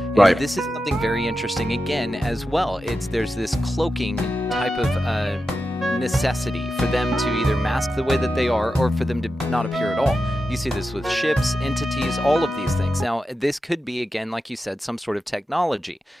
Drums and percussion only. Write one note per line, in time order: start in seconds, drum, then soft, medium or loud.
0.26 cajon slap loud
0.58 cajon slap soft
0.91 cajon bass loud
1.57 cajon slap loud
1.90 cajon slap soft
2.22 cajon bass loud
2.88 cajon slap loud
3.21 cajon slap soft
3.53 cajon bass loud
3.86 cajon slap soft
4.18 cajon slap loud
4.51 cajon slap soft
4.83 cajon bass loud
5.16 cajon slap soft
5.49 cajon slap loud
5.82 cajon slap soft
6.14 cajon bass loud
6.46 cajon slap soft
6.79 cajon slap loud
7.44 cajon bass loud
7.77 cajon slap soft
8.10 cajon slap loud
8.42 cajon slap soft
8.75 cajon bass loud
9.08 cajon slap soft
9.40 cajon slap loud
9.73 cajon slap soft
10.06 cajon bass loud
10.38 cajon slap soft
10.71 cajon slap loud
11.04 cajon slap soft
11.37 cajon bass loud
11.69 cajon slap soft
12.02 cajon slap loud
12.35 cajon slap soft
12.67 cajon bass loud
13.00 cajon slap soft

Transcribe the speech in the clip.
And right. this is something very interesting again as well. It's there's this cloaking type of uh, necessity for them to either mask the way that they are or for them to not appear at all. You see this with ships, entities, all of these things. Now, this could be, again, like you said, some sort of technology,